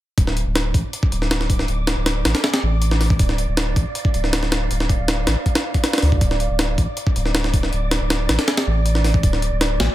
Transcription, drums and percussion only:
0.18 kick, open hi-hat
0.27 snare
0.37 open hi-hat
0.55 snare, open hi-hat
0.74 kick, open hi-hat
0.93 open hi-hat
1.03 kick
1.12 open hi-hat
1.22 snare
1.31 snare, open hi-hat
1.41 snare
1.50 kick, open hi-hat
1.59 snare
1.68 open hi-hat
1.87 snare, open hi-hat
2.06 snare, open hi-hat
2.25 snare, open hi-hat
2.35 snare, open hi-hat
2.44 snare, open hi-hat
2.54 snare, open hi-hat
2.82 open hi-hat
2.91 snare
3.01 snare, open hi-hat
3.10 kick
3.19 kick, open hi-hat
3.29 snare
3.38 open hi-hat
3.57 snare, open hi-hat
3.76 kick, open hi-hat
3.95 open hi-hat
4.05 kick
4.14 open hi-hat
4.24 snare
4.33 snare, open hi-hat
4.43 snare
4.52 snare, open hi-hat
4.71 open hi-hat
4.80 snare
4.89 kick, open hi-hat
5.08 snare, open hi-hat
5.27 snare, open hi-hat
5.46 kick, open hi-hat
5.55 snare, open hi-hat
5.74 kick, open hi-hat
5.84 snare, open hi-hat
5.93 snare, open hi-hat
5.98 snare, open hi-hat
6.02 snare, open hi-hat
6.12 kick
6.21 kick, open hi-hat
6.31 snare
6.40 open hi-hat
6.59 snare, open hi-hat
6.78 kick, open hi-hat
6.97 open hi-hat
7.07 kick
7.16 open hi-hat
7.26 snare
7.35 snare, open hi-hat
7.44 snare
7.54 kick, open hi-hat
7.63 snare
7.73 open hi-hat
7.91 snare, open hi-hat
8.10 snare, open hi-hat
8.29 snare, open hi-hat
8.39 snare, open hi-hat
8.48 snare, open hi-hat
8.57 snare, open hi-hat
8.86 open hi-hat
8.95 snare
9.04 snare, open hi-hat
9.14 kick
9.23 kick, open hi-hat
9.33 snare
9.42 open hi-hat
9.61 snare, open hi-hat
9.80 snare, open hi-hat

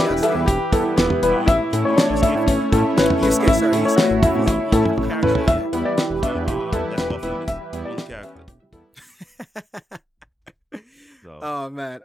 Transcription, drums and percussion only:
0.23 closed hi-hat, cowbell
0.48 kick, closed hi-hat
0.72 kick, closed hi-hat
0.98 snare, closed hi-hat
1.10 mid tom
1.23 closed hi-hat
1.48 kick, closed hi-hat
1.73 closed hi-hat
1.98 snare, closed hi-hat
2.23 kick, closed hi-hat
2.48 kick, closed hi-hat
2.72 kick, closed hi-hat
2.98 snare, closed hi-hat
3.10 mid tom
3.23 closed hi-hat
3.48 kick, closed hi-hat
3.73 closed hi-hat
3.98 snare, closed hi-hat
4.23 kick, closed hi-hat, mid tom
4.48 kick, closed hi-hat
4.72 kick, closed hi-hat
4.85 mid tom
4.98 high tom
5.23 mid tom
5.35 floor tom
5.48 kick, closed hi-hat
5.73 closed hi-hat
5.98 snare, closed hi-hat
6.23 kick, closed hi-hat
6.48 kick, closed hi-hat
6.73 kick, closed hi-hat
6.98 snare, closed hi-hat
7.10 mid tom
7.23 closed hi-hat
7.48 kick, closed hi-hat
7.73 closed hi-hat
7.98 snare, closed hi-hat
8.23 closed hi-hat
8.48 kick, closed hi-hat
8.73 kick, closed hi-hat
8.98 high tom
9.10 mid tom
9.23 mid tom
9.35 floor tom

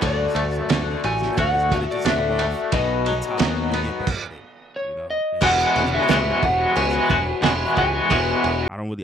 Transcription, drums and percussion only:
0.02 kick, ride
0.36 ride
0.70 snare, ride
1.04 ride
1.22 snare
1.38 kick, ride
1.71 kick, ride
2.06 snare, ride
2.39 ride
2.72 kick, ride
3.06 ride
3.39 snare, ride
3.73 ride
4.07 kick, crash
5.42 kick, crash
5.76 snare, crash
6.09 snare, crash
6.43 kick, crash
6.76 crash
7.10 kick, crash
7.43 snare, crash
7.77 kick, crash
8.11 kick, crash
8.44 crash

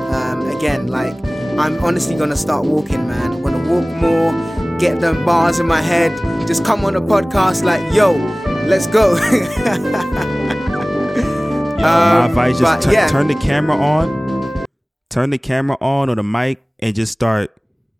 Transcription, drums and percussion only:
0.12 concert bass drum, snare
0.40 snare
0.54 snare
0.68 concert bass drum, snare
0.96 snare
1.10 snare
1.24 concert bass drum, snare
1.79 concert bass drum, snare
2.35 concert bass drum, snare
2.63 snare
2.76 snare
2.90 concert bass drum, snare, crash
3.18 snare
3.32 snare
3.46 concert bass drum, snare
4.01 concert bass drum, snare
4.57 concert bass drum, snare
4.85 snare
4.99 snare
5.12 concert bass drum, snare
5.40 snare
5.54 snare
5.68 concert bass drum, snare
6.24 concert bass drum, snare
6.79 concert bass drum, snare
7.34 concert bass drum, snare, crash
7.62 snare
7.76 snare
7.90 concert bass drum, snare
8.46 concert bass drum, snare
9.01 concert bass drum, snare
9.29 snare
9.43 snare
9.57 concert bass drum, snare
9.84 snare
9.98 snare
10.12 concert bass drum, snare
10.67 concert bass drum, snare
11.22 concert bass drum, snare
11.50 snare
11.64 snare
11.78 concert bass drum, snare, crash
12.06 snare
12.20 snare
12.34 concert bass drum, snare
12.89 concert bass drum, snare
13.44 concert bass drum, snare
13.72 snare
13.86 snare
14.00 concert bass drum, snare
14.27 snare
14.41 snare
14.55 concert bass drum, snare

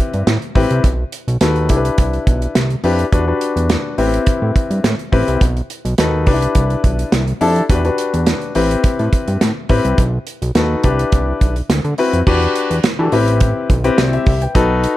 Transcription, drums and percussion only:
0.14 closed hi-hat
0.27 snare, closed hi-hat
0.42 closed hi-hat
0.55 kick, open hi-hat
0.71 closed hi-hat
0.84 kick, closed hi-hat
1.12 closed hi-hat
1.28 closed hi-hat
1.41 snare, closed hi-hat
1.56 closed hi-hat
1.69 kick, closed hi-hat
1.85 closed hi-hat
1.98 kick, closed hi-hat
2.13 closed hi-hat
2.27 kick, closed hi-hat
2.42 closed hi-hat
2.55 snare, closed hi-hat
2.70 closed hi-hat
2.84 open hi-hat
2.99 closed hi-hat
3.12 kick, closed hi-hat
3.41 closed hi-hat
3.57 closed hi-hat
3.70 snare, closed hi-hat
3.98 open hi-hat
4.14 closed hi-hat
4.26 kick, closed hi-hat
4.56 kick, closed hi-hat
4.71 closed hi-hat
4.84 snare, closed hi-hat
4.99 closed hi-hat
5.13 kick, open hi-hat
5.28 closed hi-hat
5.41 kick, closed hi-hat
5.57 closed hi-hat
5.70 closed hi-hat
5.85 closed hi-hat
5.98 snare, closed hi-hat
6.27 kick, open hi-hat
6.42 closed hi-hat
6.55 kick, closed hi-hat
6.70 closed hi-hat
6.84 kick, closed hi-hat
6.99 closed hi-hat
7.12 snare, closed hi-hat
7.28 closed hi-hat
7.41 open hi-hat
7.56 closed hi-hat
7.70 kick, closed hi-hat
7.85 closed hi-hat
7.98 closed hi-hat
8.14 closed hi-hat
8.27 snare, closed hi-hat
8.41 closed hi-hat
8.55 open hi-hat
8.71 closed hi-hat
8.84 kick, closed hi-hat
8.99 closed hi-hat
9.13 kick, closed hi-hat
9.28 closed hi-hat
9.41 snare, closed hi-hat
9.69 kick, open hi-hat
9.85 closed hi-hat
9.98 kick, closed hi-hat
10.27 closed hi-hat
10.42 closed hi-hat
10.55 snare, closed hi-hat
10.84 kick, closed hi-hat
10.99 closed hi-hat
11.12 kick, closed hi-hat
11.41 kick, closed hi-hat
11.56 closed hi-hat
11.70 snare, closed hi-hat
11.85 closed hi-hat
11.98 open hi-hat
12.13 closed hi-hat
12.27 kick, crash
12.42 closed hi-hat
12.56 closed hi-hat
12.71 closed hi-hat
12.84 snare, closed hi-hat
13.12 open hi-hat
13.28 closed hi-hat
13.40 kick, closed hi-hat
13.70 kick, closed hi-hat
13.84 closed hi-hat
13.98 snare, closed hi-hat
14.13 closed hi-hat
14.26 kick, open hi-hat
14.42 closed hi-hat
14.55 kick, closed hi-hat
14.84 closed hi-hat

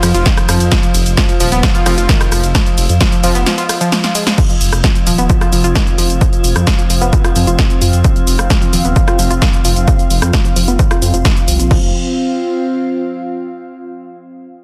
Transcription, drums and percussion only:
0.03 cross-stick, open hi-hat, ride, shaker
0.15 closed hi-hat, ride, shaker
0.26 kick, snare, closed hi-hat, ride, shaker
0.37 cross-stick, closed hi-hat, ride, shaker
0.49 cross-stick, open hi-hat, ride, shaker
0.60 closed hi-hat, ride, shaker
0.72 kick, snare, closed hi-hat, ride, shaker
0.83 closed hi-hat, ride, shaker
0.94 open hi-hat, ride, shaker
1.06 closed hi-hat, ride, shaker
1.17 kick, snare, closed hi-hat, ride, shaker
1.29 closed hi-hat, ride, shaker
1.40 open hi-hat, ride, shaker
1.52 closed hi-hat, ride, shaker
1.63 kick, snare, closed hi-hat, ride, shaker
1.75 closed hi-hat, ride, shaker
1.86 cross-stick, open hi-hat, ride, shaker
1.98 closed hi-hat, ride, shaker
2.09 kick, snare, closed hi-hat, ride, shaker
2.21 cross-stick, closed hi-hat, ride, shaker
2.32 cross-stick, open hi-hat, ride, shaker
2.44 closed hi-hat, ride, shaker
2.55 kick, snare, closed hi-hat, ride, shaker
2.66 closed hi-hat, ride, shaker
2.78 open hi-hat, ride, shaker
2.89 closed hi-hat, ride, shaker
3.01 kick, snare, closed hi-hat, ride, shaker
3.12 closed hi-hat, ride, shaker
3.24 open hi-hat, ride, shaker
3.35 closed hi-hat, ride, shaker
3.46 snare, closed hi-hat, ride, shaker
3.58 closed hi-hat, ride, shaker
3.69 cross-stick, open hi-hat, ride, shaker
3.81 closed hi-hat, ride, shaker
3.92 snare, closed hi-hat, ride, shaker
4.04 snare, closed hi-hat, ride, shaker
4.15 open hi-hat, ride, shaker
4.27 snare, closed hi-hat, ride, shaker
4.38 kick, closed hi-hat, crash, shaker
4.50 closed hi-hat, shaker
4.61 open hi-hat, shaker
4.73 cross-stick, closed hi-hat, shaker
4.84 kick, snare, closed hi-hat, shaker
4.95 closed hi-hat, shaker
5.07 open hi-hat, shaker
5.18 closed hi-hat, shaker
5.30 kick, closed hi-hat, shaker
5.41 cross-stick, closed hi-hat, shaker
5.53 open hi-hat, shaker
5.64 closed hi-hat, shaker
5.75 kick, snare, closed hi-hat, shaker
5.87 closed hi-hat, shaker
5.98 open hi-hat, shaker
6.10 closed hi-hat, shaker
6.21 kick, closed hi-hat, shaker
6.33 closed hi-hat, shaker
6.44 open hi-hat, shaker
6.56 cross-stick, closed hi-hat, shaker
6.67 kick, snare, closed hi-hat, shaker
6.79 closed hi-hat, shaker
6.90 open hi-hat, shaker
7.02 closed hi-hat, shaker
7.13 kick, closed hi-hat, shaker
7.24 cross-stick, closed hi-hat, shaker
7.36 open hi-hat, shaker
7.47 closed hi-hat, shaker
7.59 kick, snare, closed hi-hat, shaker
7.70 closed hi-hat, shaker
7.82 open hi-hat, shaker
7.93 closed hi-hat, shaker
8.04 kick, closed hi-hat, shaker
8.16 closed hi-hat, shaker
8.27 open hi-hat, shaker
8.39 cross-stick, closed hi-hat, shaker
8.50 kick, snare, closed hi-hat, shaker
8.62 closed hi-hat, shaker
8.73 open hi-hat, shaker
8.85 closed hi-hat, shaker
8.96 kick, closed hi-hat, shaker
9.08 cross-stick, closed hi-hat, shaker
9.19 open hi-hat, shaker
9.31 closed hi-hat, shaker
9.42 kick, snare, closed hi-hat, shaker
9.53 closed hi-hat, shaker
9.65 open hi-hat, shaker
9.76 closed hi-hat, shaker
9.88 kick, closed hi-hat, shaker
9.99 closed hi-hat, shaker
10.11 open hi-hat, shaker
10.22 cross-stick, closed hi-hat, shaker
10.33 kick, snare, closed hi-hat, shaker
10.45 closed hi-hat, shaker
10.56 open hi-hat, shaker
10.68 closed hi-hat, shaker
10.79 kick, closed hi-hat, shaker
10.91 cross-stick, closed hi-hat, shaker
11.02 open hi-hat, shaker
11.14 closed hi-hat, shaker
11.25 kick, snare, closed hi-hat, shaker
11.37 closed hi-hat, shaker
11.48 open hi-hat, shaker
11.60 closed hi-hat, shaker
11.71 kick, crash

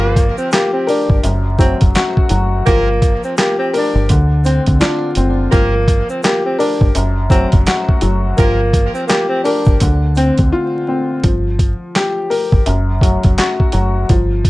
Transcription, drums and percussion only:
0.16 kick, closed hi-hat, shaker
0.38 shaker
0.52 snare, clap, closed hi-hat, shaker
0.88 open hi-hat, shaker
1.10 kick
1.24 closed hi-hat, shaker
1.59 kick, closed hi-hat, shaker
1.81 kick, closed hi-hat
1.95 snare, clap, closed hi-hat, shaker
2.17 kick
2.29 closed hi-hat, shaker
2.66 kick, closed hi-hat, shaker
3.02 kick, closed hi-hat, shaker
3.23 shaker
3.37 snare, clap, closed hi-hat, shaker
3.74 open hi-hat, shaker
4.09 kick, closed hi-hat, shaker
4.44 closed hi-hat, shaker
4.66 kick, closed hi-hat
4.81 snare, clap, closed hi-hat, shaker
5.15 closed hi-hat, shaker
5.52 kick, closed hi-hat, shaker
5.88 kick, closed hi-hat, shaker
6.09 shaker
6.23 snare, clap, closed hi-hat, shaker
6.60 open hi-hat, shaker
6.81 kick
6.95 closed hi-hat, shaker
7.30 kick, closed hi-hat, shaker
7.52 kick, closed hi-hat
7.67 snare, clap, closed hi-hat, shaker
7.89 kick
8.01 closed hi-hat, shaker
8.38 kick, closed hi-hat, shaker
8.73 kick, closed hi-hat, shaker
8.95 shaker
9.08 snare, clap, closed hi-hat, shaker
9.45 open hi-hat, shaker
9.65 kick, shaker
9.80 kick, closed hi-hat, shaker
10.15 closed hi-hat, shaker
10.38 kick, closed hi-hat
11.24 kick, closed hi-hat
11.59 kick, closed hi-hat
11.95 snare, clap, closed hi-hat
12.31 open hi-hat
12.52 kick
12.66 closed hi-hat
13.01 kick, closed hi-hat
13.23 kick, closed hi-hat
13.38 snare, clap, closed hi-hat
13.60 kick
13.72 closed hi-hat
14.09 kick, closed hi-hat
14.45 kick, closed hi-hat

